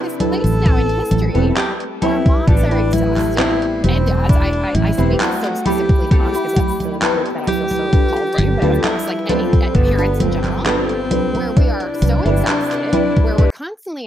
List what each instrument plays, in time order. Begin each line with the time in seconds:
Already playing: string section C3 D4 E4 B4, clean electric guitar C4 D4 E4 B4
0.19 fm electric piano D4 E4 G4 B4, tenor saxophone A4, closed hi-hat, high conga
0.44 fingered electric bass A1, closed hi-hat, high conga
0.65 string section G3 A3, fm electric piano C4 E4 G4 B4, muted clean electric guitar stroke, kick, closed hi-hat, high conga
0.89 muted clean electric guitar stroke, closed hi-hat
1.11 fingered electric bass A1, closed hi-hat, high conga
1.34 fingered electric bass E1, clean electric guitar B3 C4 G4 A4, fm electric piano C4 E4 G4 B4, closed hi-hat, high conga
1.57 tenor saxophone G4, clap, closed hi-hat, high conga
1.80 closed hi-hat
2.02 clean electric guitar B3 C4 G4 A4, fm electric piano E4 G4 B4, tenor saxophone E4, closed hi-hat, high conga
2.26 kick, closed hi-hat, high conga
2.47 fingered electric bass A1, clean electric guitar B3 C4 G4 A4, tenor saxophone D4, kick, closed hi-hat, high conga
2.71 fm electric piano E4 G4 B4, closed hi-hat
2.92 tenor saxophone E4, muted clean electric guitar stroke, closed hi-hat, high conga
3.17 clap, closed hi-hat, high conga
3.37 clean electric guitar B3 C4 G4 C5, fm electric piano C4 E4 G4 B4, tenor saxophone E4, clap, closed hi-hat, high conga
3.62 closed hi-hat
3.83 fingered electric bass E1, tenor saxophone C4, fm electric piano E4 G4 B5, closed hi-hat, high conga
4.07 closed hi-hat, high conga
4.29 tenor saxophone D4, fm electric piano E4 G4 B5, muted clean electric guitar stroke, kick, closed hi-hat, high conga
4.53 muted clean electric guitar stroke, closed hi-hat
4.75 fingered electric bass A1, tenor saxophone E4, closed hi-hat, high conga
4.98 fingered electric bass E1, clean electric guitar B3 C4 G4 C5, fm electric piano C4 E4 G4 B4, closed hi-hat, high conga
5.14 tenor saxophone G4
5.20 tenor saxophone F#4, clap, closed hi-hat, high conga
5.44 clap, closed hi-hat
5.65 clean electric guitar B3 C4 G4 A4, fm electric piano E4 G4 B5, tenor saxophone G4, closed hi-hat, high conga
5.89 kick, closed hi-hat, high conga
6.11 clean electric guitar B3 C4 G4 A4, tenor saxophone G4, kick, closed hi-hat, high conga
6.35 fm electric piano E4 G4 B5, closed hi-hat
6.56 muted clean electric guitar stroke, kick, closed hi-hat, high conga
6.80 closed hi-hat, high conga
7.01 clean electric guitar B3 C4 G4 A4, fm electric piano C4 E4 G4 B4, clap, closed hi-hat, high conga
7.26 closed hi-hat
7.47 fm electric piano E4 G4 B4, tenor saxophone G4, closed hi-hat, high conga
7.71 closed hi-hat, high conga
7.92 string section F3 G3 A4 B4, fm electric piano D4 F4 A4 B4, muted clean electric guitar stroke, kick, closed hi-hat, high conga
8.16 muted clean electric guitar stroke, closed hi-hat
8.38 fingered electric bass G1, closed hi-hat, high conga
8.61 fingered electric bass D2, clean electric guitar B3 F4 G4 A4, fm electric piano D4 F4 A4 B4, closed hi-hat, high conga
8.84 tenor saxophone E4, clap, closed hi-hat, high conga
9.07 closed hi-hat
9.28 clean electric guitar B3 F4 G4 A4, tenor saxophone C4, fm electric piano D4 F4 A4 B4, closed hi-hat, high conga
9.53 kick, closed hi-hat, high conga
9.74 fingered electric bass G1, clean electric guitar B3 F4 G4 A4, tenor saxophone B3, string section G4, kick, closed hi-hat, high conga
9.98 fm electric piano D4 F4 A4 B4, closed hi-hat
10.20 tenor saxophone C4, muted clean electric guitar stroke, closed hi-hat, high conga
10.44 clap, closed hi-hat, high conga
10.65 clean electric guitar B3 F4 G4 A4, tenor saxophone C4, fm electric piano D4 F4 A4 B4, clap, closed hi-hat, high conga
10.89 closed hi-hat
11.10 fingered electric bass C2, fm electric piano D4 F4 A4 B4, closed hi-hat, high conga
11.35 closed hi-hat, high conga
11.56 string section C3 D4 E4 B4, fm electric piano D4 E4 G4 B4, tenor saxophone D4, muted clean electric guitar stroke, kick, closed hi-hat, high conga
11.80 muted clean electric guitar stroke, closed hi-hat
12.02 fingered electric bass C2, closed hi-hat, high conga
12.25 fingered electric bass G1, clean electric guitar C4 D4 E4 B4, fm electric piano D4 E4 G4 B4, closed hi-hat, high conga
12.47 clap, closed hi-hat, high conga
12.71 clap, closed hi-hat
12.92 clean electric guitar C4 D4 E4 B4, fm electric piano D4 E4 G4 B4, closed hi-hat, high conga
13.16 kick, closed hi-hat, high conga
13.38 clean electric guitar C4 D4 E4 B4, kick, closed hi-hat, high conga